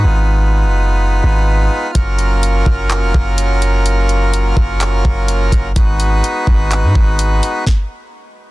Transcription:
Already playing: G#3 B3 D#4 B4
0.05 G#1 F4
0.64 F#1
1.24 G#1
1.95 F#1 F#3 A#3 C#4 A#4, kick, closed hi-hat
2.19 closed hi-hat
2.43 closed hi-hat
2.66 F#1, kick
2.90 clap, closed hi-hat
3.02 F1
3.14 F#1, kick
3.38 closed hi-hat
3.62 closed hi-hat
3.86 closed hi-hat
4.09 closed hi-hat
4.34 closed hi-hat
4.57 F#1, kick
4.81 clap, closed hi-hat
5.05 F#1, kick
5.28 closed hi-hat
5.52 F#1, kick, closed hi-hat
5.76 G#1 G#3 B3 D#4 F#4 B4, kick, closed hi-hat
6.00 closed hi-hat
6.24 closed hi-hat
6.47 G#1, kick
6.71 clap, closed hi-hat
6.83 G#2
6.95 G#1, kick
7.19 closed hi-hat
7.43 closed hi-hat
7.67 kick, snare

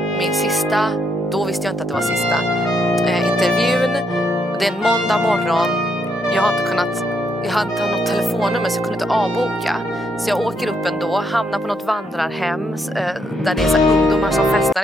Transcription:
Already playing: G#1 D#3 G#3 C4 G#4
1.93 A#1 A#2 D3 F3 A#3 F4 F5
2.64 D#5
3.19 D5
3.35 D3 F3 A#3 F4 D5
4.07 D3 F3 A#3 F4 D5
4.64 A#4
4.79 A#1 D3 F3 A#3 F4 F5
5.52 D#5
6.05 D5
6.21 D3 F3 A#3 F4 D5
6.93 D3 F3 A#3 F4 D5
7.50 A#4
7.68 D#3 F3 A#3 G4 D#5
8.40 C5
8.95 A#4
9.11 D#3 F3 A#3 G4 A#4
9.83 D#3 F3 A#3 G4 A#4
10.20 G3
10.38 D#5
10.55 G#1 D#3 G#3 C4 D#4 C5
11.29 D#3 G#3 C4 D#4 C5
11.86 F4
12.04 D#2 D#3 G3 A#3 D#4 G4
12.21 D#3
12.29 D#3
12.37 D#3
12.45 D#3
12.52 D#3
12.60 D#3
12.68 D#3
12.76 D#3
12.81 D#3 C4
12.92 D#3
12.99 D#3
13.07 D#3
13.15 D#3
13.20 D#3 A#3
13.31 D#3
13.39 D#3
13.47 D#3
13.56 D#2 D#3 F3 D#4 A#4 D#5, concert bass drum, crash
14.29 C2 C3 C4 C5

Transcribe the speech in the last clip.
min sista, då visste jag inte att det var sista, eh, intervjun. Det är en måndag morgon. Jag har inte kunnat jag hade inte något telefonnummer så jag kunde inte avboka. Så jag åker upp ändå, hamnar på något vandrarhem eh, där det är så ungdomar som festar